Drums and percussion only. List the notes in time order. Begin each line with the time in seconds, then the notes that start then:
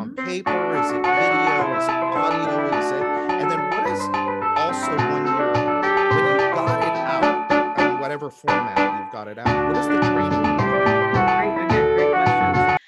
0.47 low agogo
1.04 low agogo
1.47 low agogo
1.89 low agogo
2.31 low agogo
2.72 low agogo
3.29 low agogo
3.72 low agogo
4.14 low agogo
4.56 low agogo
4.98 low agogo, shekere
5.26 shekere
5.54 low agogo, shekere
5.83 shekere
5.97 low agogo
6.11 shekere
6.39 low agogo, shekere
6.67 shekere
6.82 low agogo
6.95 shekere
7.22 low agogo, shekere
7.50 low agogo, shekere
7.78 low agogo, shekere
8.48 low agogo, shekere
8.76 low agogo, shekere
9.46 muted conga, low agogo, shekere
9.74 shekere
10.02 high conga, low agogo, shekere
10.31 muted conga, high conga, shekere
10.44 low agogo
10.59 muted conga, shekere
10.86 muted conga, low agogo, shekere
11.14 high conga, shekere
11.28 low agogo
11.70 muted conga, low agogo, shekere
11.98 shekere
12.26 high conga, low agogo, shekere
12.54 muted conga, high conga, low conga, shekere
12.69 low agogo